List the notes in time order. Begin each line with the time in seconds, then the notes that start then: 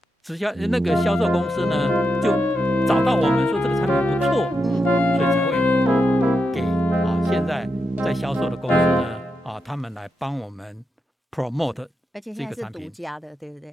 0.55 F2
0.88 G#3 F4 F5
1.22 G#3 F4 C5
1.56 C2 G#3
1.88 G#3 F4
2.22 G#3 D#4 F4 C#5
2.56 C2 E4 C5
2.89 A#3 E4
3.23 A#3 E4 A#4
3.54 C#2 F4 G#4
3.86 C#4 F4 G4
4.20 C#4 F4
4.52 A#1 C#4
4.86 C#4 F4 F5
5.18 C#4 F4 C#5
5.52 C2 C4 C5
5.86 A#3 E4 G#4
6.21 A#3 E4 G4
6.55 F2 G#3 F4
6.91 G#3 C4
7.25 G#3 C4
7.62 C2
7.97 G#3 C4
8.35 G#3 C4
8.68 F1 F3 G#3 C4 F4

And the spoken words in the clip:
直销那个销售公司呢。找到我们说这个产品不错，嗯，所以才会给啊现在在销售的公司呢啊他们来帮我们 promote，而且现在是独家的，对不对？